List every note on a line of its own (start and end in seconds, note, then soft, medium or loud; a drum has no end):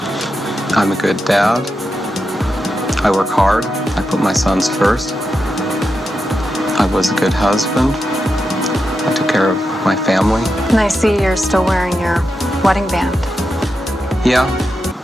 0.00 2.37 C#3 medium
0.00 9.23 C#3 medium
0.00 9.23 G#3 medium
0.00 3.68 C#4 medium
0.00 6.27 C#4 medium
0.00 0.11 E4 loud
0.00 2.37 F#4 medium
0.00 7.87 F#4 medium
0.00 2.37 A#4 medium
0.00 2.41 A#4 medium
0.00 2.36 C#5 medium
0.00 0.11 E5 medium
0.09 0.18 F#4 medium
0.09 shaker soft
0.21 0.30 A#4 medium
0.21 open hi-hat loud
0.26 7.14 F#5 medium
0.33 0.39 F#4 medium
0.33 shaker medium
0.45 0.57 F#4 medium
0.45 shaker medium
0.58 0.63 F#4 loud
0.58 open hi-hat medium
0.58 shaker soft
0.70 1.16 C#4 medium
0.70 0.82 E4 medium
0.70 1.16 F#4 medium
0.70 1.16 A#4 medium
0.70 open hi-hat loud
0.70 low conga medium
0.82 0.91 F#4 loud
0.82 shaker medium
0.94 1.00 F#4 medium
0.94 shaker medium
1.06 1.16 F#4 medium
1.06 shaker soft
1.18 1.77 C#4 medium
1.18 1.77 F#4 medium
1.18 1.77 A#4 medium
1.18 open hi-hat loud
1.31 shaker medium
1.43 1.55 F#5 medium
1.43 low conga medium
1.43 shaker medium
1.55 1.61 C#5 loud
1.55 shaker soft
1.67 1.77 G#4 medium
1.67 open hi-hat loud
1.79 2.01 C#4 medium
1.79 2.01 F#4 medium
1.79 2.01 A#4 loud
1.79 shaker medium
1.92 1.97 F#4 medium
1.92 shaker medium
2.04 2.13 F#4 medium
2.04 shaker soft
2.16 2.25 A#4 medium
2.16 open hi-hat loud
2.16 low conga medium
2.28 2.34 F#4 medium
2.28 shaker medium
2.40 9.19 C#3 medium
2.40 6.31 C#3 medium
2.40 2.52 B3 medium
2.40 3.36 D#4 loud
2.40 6.27 F#4 medium
2.40 6.27 B4 medium
2.40 6.27 D#5 loud
2.40 3.36 D#5 loud
2.40 kick loud
2.40 shaker medium
2.53 2.58 B3 loud
2.53 shaker soft
2.65 2.77 A3 medium
2.65 2.86 D#4 medium
2.65 2.86 F#4 medium
2.65 2.86 B4 medium
2.65 open hi-hat loud
2.65 low conga medium
2.70 7.36 B4 medium
2.77 2.86 B3 medium
2.77 shaker medium
2.86 2.95 B3 medium
2.86 6.31 D#4 medium
2.86 kick loud
2.86 snare loud
2.86 shaker medium
3.01 3.11 B3 medium
3.01 shaker soft
3.14 3.27 D#4 medium
3.14 3.27 F#4 medium
3.14 3.27 B4 medium
3.14 open hi-hat medium
3.26 shaker medium
3.38 3.49 B3 medium
3.38 4.34 D#4 loud
3.38 4.34 D#5 loud
3.38 kick loud
3.38 low conga medium
3.38 shaker medium
3.50 3.56 B3 medium
3.50 shaker soft
3.62 3.74 A3 medium
3.62 3.84 D#4 medium
3.62 3.84 F#4 medium
3.62 3.84 B4 loud
3.62 open hi-hat loud
3.74 3.84 B3 loud
3.74 shaker medium
3.86 3.92 B3 medium
3.86 kick loud
3.86 snare loud
3.86 shaker medium
3.99 4.08 B3 medium
3.99 shaker soft
4.11 4.25 D#4 medium
4.11 4.25 F#4 medium
4.11 4.25 B4 medium
4.11 open hi-hat loud
4.11 low conga medium
4.24 shaker medium
4.36 4.47 B3 medium
4.36 5.31 D#4 loud
4.36 5.31 D#5 loud
4.36 kick loud
4.36 shaker medium
4.48 4.53 B3 loud
4.48 open hi-hat medium
4.48 shaker soft
4.60 4.72 A3 medium
4.60 4.82 D#4 medium
4.60 4.82 F#4 medium
4.60 4.82 B4 medium
4.60 open hi-hat loud
4.72 4.81 B3 loud
4.72 shaker medium
4.84 4.90 B3 medium
4.84 kick loud
4.84 snare loud
4.84 low conga medium
4.84 shaker medium
4.97 5.06 B3 medium
4.97 shaker soft
5.09 5.22 D#4 medium
5.09 5.22 F#4 medium
5.09 5.22 B4 medium
5.09 open hi-hat loud
5.21 shaker medium
5.33 5.44 B3 medium
5.33 6.29 D#4 loud
5.33 6.29 D#5 loud
5.33 kick loud
5.33 shaker medium
5.45 5.51 B3 medium
5.45 shaker soft
5.58 5.69 A3 medium
5.58 5.79 D#4 medium
5.58 5.79 F#4 medium
5.58 5.79 B4 loud
5.58 open hi-hat loud
5.58 low conga medium
5.70 5.79 B3 loud
5.70 shaker medium
5.82 5.87 B3 medium
5.82 kick loud
5.82 snare loud
5.82 shaker medium
5.94 6.03 B3 medium
5.94 shaker soft
6.06 6.20 D#4 medium
6.06 6.20 F#4 medium
6.06 6.20 B4 medium
6.06 open hi-hat loud
6.18 shaker medium
6.30 9.21 E3 medium
6.30 6.42 B3 medium
6.30 9.23 C#4 medium
6.30 9.21 C#4 medium
6.30 6.78 D#4 loud
6.30 6.78 D#5 loud
6.30 9.21 A5 medium
6.30 kick loud
6.30 low conga loud
6.30 shaker medium
6.43 6.48 B3 loud
6.43 shaker soft
6.55 6.67 A3 medium
6.55 6.77 D#4 medium
6.55 6.77 F#4 medium
6.55 6.77 B4 loud
6.55 open hi-hat loud
6.67 6.76 B3 loud
6.67 shaker medium
6.79 6.91 B3 medium
6.79 7.26 D#4 loud
6.79 7.26 D#5 loud
6.79 kick loud
6.79 snare loud
6.79 shaker medium
6.89 6.97 B3 loud
6.89 9.23 A5 medium
6.89 shaker soft
7.04 7.16 A3 medium
7.04 7.26 D#4 medium
7.04 7.26 F#4 medium
7.04 7.26 B4 loud
7.04 open hi-hat loud
7.04 low conga medium
7.16 7.25 B3 loud
7.16 shaker medium
7.28 7.39 B3 medium
7.28 7.75 D#4 loud
7.28 7.75 D#5 loud
7.28 kick loud
7.28 shaker medium
7.41 7.46 B3 loud
7.41 shaker soft
7.53 7.64 A3 medium
7.53 7.74 D#4 medium
7.53 7.74 F#4 medium
7.53 7.74 B4 loud
7.53 open hi-hat loud
7.65 7.74 B3 loud
7.65 shaker medium
7.77 7.88 B3 medium
7.77 8.24 D#4 loud
7.77 8.24 D#5 loud
7.77 kick loud
7.77 snare loud
7.77 low conga loud
7.77 shaker medium
7.89 7.95 B3 loud
7.89 shaker soft
8.01 8.13 A3 medium
8.01 8.23 D#4 medium
8.01 8.23 F#4 medium
8.01 8.23 B4 loud
8.01 open hi-hat medium
8.14 8.23 B3 medium
8.14 shaker medium
8.26 8.37 B3 medium
8.26 8.48 D#4 loud
8.26 8.47 D#4 loud
8.26 8.47 F#4 medium
8.26 8.47 B4 loud
8.26 8.48 D#5 loud
8.26 kick loud
8.26 shaker medium
8.38 8.44 B3 loud
8.38 open hi-hat medium
8.38 shaker soft
8.50 8.61 B3 medium
8.50 8.73 D#4 loud
8.50 8.72 D#4 loud
8.50 8.72 F#4 medium
8.50 8.72 B4 loud
8.50 8.73 D#5 loud
8.50 open hi-hat loud
8.50 low conga medium
8.62 8.68 B3 loud
8.62 shaker medium
8.75 8.86 B3 medium
8.75 8.96 D#4 loud
8.75 8.97 D#4 loud
8.75 8.96 F#4 medium
8.75 8.96 B4 loud
8.75 8.97 D#5 loud
8.75 kick loud
8.75 snare loud
8.75 shaker medium
8.87 8.92 B3 loud
8.87 shaker soft
8.99 9.10 B3 medium
8.99 9.22 D#4 loud
8.99 9.21 D#4 loud
8.99 9.21 F#4 medium
8.99 9.21 B4 loud
8.99 9.22 D#5 loud
8.99 open hi-hat loud
9.11 9.17 B3 loud
9.11 shaker medium
9.23 9.46 D#4 loud
9.48 9.70 D#4 loud
9.72 9.95 D#4 loud
9.97 10.19 D#4 loud
10.21 10.30 C#2 loud
10.21 10.32 C#4 medium
10.21 11.09 E4 loud
10.21 14.07 G#4 medium
10.21 14.91 C#5 medium
10.21 11.09 E5 loud
10.21 14.07 G#5 medium
10.21 14.07 B5 loud
10.21 kick loud
10.21 crash loud
10.21 shaker soft
10.33 10.39 C#4 loud
10.45 10.54 C#2 loud
10.45 10.57 B3 medium
10.45 10.67 C#4 medium
10.45 10.67 E4 medium
10.45 10.67 B4 loud
10.45 open hi-hat loud
10.45 low conga loud
10.45 shaker medium
10.57 10.66 C#2 medium
10.57 10.67 C#4 loud
10.57 14.11 B4 medium
10.57 shaker soft
10.70 10.78 D#2 loud
10.70 10.75 C#4 medium
10.70 kick loud
10.70 snare loud
10.70 shaker medium
10.82 10.91 C#4 medium
10.87 14.91 G#4 medium
10.94 11.03 D#2 loud
10.94 11.08 C#4 medium
10.94 11.08 E4 medium
10.94 11.08 B4 medium
10.94 open hi-hat loud
10.94 shaker medium
11.06 11.15 D#2 medium
11.06 shaker soft
11.18 11.27 C#2 loud
11.18 11.82 D#4 loud
11.18 11.30 C#5 medium
11.18 11.82 D#5 loud
11.18 kick loud
11.18 low conga medium
11.18 shaker medium
11.31 11.36 G#4 loud
11.31 shaker soft
11.43 11.52 C#2 medium
11.43 11.52 D#4 medium
11.43 open hi-hat loud
11.43 shaker medium
11.55 11.64 C#2 medium
11.55 11.61 C#4 medium
11.55 shaker soft
11.67 11.76 E2 loud
11.67 11.73 C#4 medium
11.67 kick loud
11.67 snare loud
11.67 shaker medium
11.80 11.89 C#4 medium
11.80 shaker soft
11.92 12.00 E2 loud
11.92 12.01 E4 medium
11.92 open hi-hat loud
11.92 low conga medium
11.92 shaker medium
12.04 12.12 E2 medium
12.04 shaker soft
12.16 12.25 E2 loud
12.16 12.27 C#4 medium
12.16 kick loud
12.16 shaker medium
12.28 12.34 C#4 loud
12.40 12.49 E2 loud
12.40 12.52 B3 medium
12.40 12.86 C#4 medium
12.40 12.86 E4 medium
12.40 12.86 B4 medium
12.40 open hi-hat loud
12.40 shaker medium
12.52 12.61 E2 medium
12.52 12.62 C#4 loud
12.52 shaker soft
12.65 12.73 C#2 loud
12.65 12.70 C#4 medium
12.65 kick loud
12.65 snare loud
12.65 low conga medium
12.65 shaker medium
12.77 12.86 C#4 medium
12.89 12.98 C#2 medium
12.89 14.10 C#4 medium
12.89 14.10 E4 medium
12.89 14.10 B4 medium
12.89 open hi-hat loud
12.89 shaker medium
13.01 13.10 C#2 medium
13.01 shaker soft
13.13 13.22 E2 loud
13.13 13.25 C#5 medium
13.13 kick loud
13.13 shaker medium
13.26 13.31 G#4 loud
13.26 shaker soft
13.37 13.47 E2 medium
13.37 13.47 D#4 medium
13.37 open hi-hat loud
13.37 low conga medium
13.37 shaker medium
13.50 13.59 E2 medium
13.50 13.56 C#4 medium
13.50 shaker soft
13.62 13.71 C#2 loud
13.62 13.68 C#4 medium
13.62 kick loud
13.62 snare loud
13.62 shaker soft
13.75 13.84 C#4 medium
13.75 shaker soft
13.87 13.95 C#2 medium
13.87 13.96 E4 medium
13.87 open hi-hat loud
13.87 shaker loud
13.99 14.08 C#2 medium
13.99 shaker soft
14.11 14.20 C#2 loud
14.11 14.91 F#4 loud
14.11 14.22 F#4 medium
14.11 14.91 A#4 medium
14.11 14.91 F#5 medium
14.11 14.91 F#5 loud
14.11 14.91 C#6 medium
14.11 kick loud
14.11 low conga medium
14.11 shaker medium
14.24 14.29 F#4 loud
14.35 14.44 C#2 medium
14.35 14.57 C#4 medium
14.35 14.47 E4 medium
14.35 14.57 F#4 medium
14.35 14.57 A#4 loud
14.35 open hi-hat loud
14.35 shaker medium
14.48 14.56 C#2 medium
14.48 14.57 F#4 loud
14.48 shaker soft
14.59 14.69 D#2 loud
14.59 14.66 F#4 medium
14.59 kick loud
14.59 snare loud
14.59 shaker medium
14.72 14.81 F#4 medium
14.84 14.91 D#2 loud
14.84 14.91 C#4 medium
14.84 14.91 F#4 medium
14.84 14.91 A#4 medium
14.84 open hi-hat loud
14.84 low conga medium
14.84 shaker loud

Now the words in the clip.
I'm a good dad. I work hard. I put my sons first. I was a good husband. I took care of my family. And I see you're still wearing your wedding band. Yeah,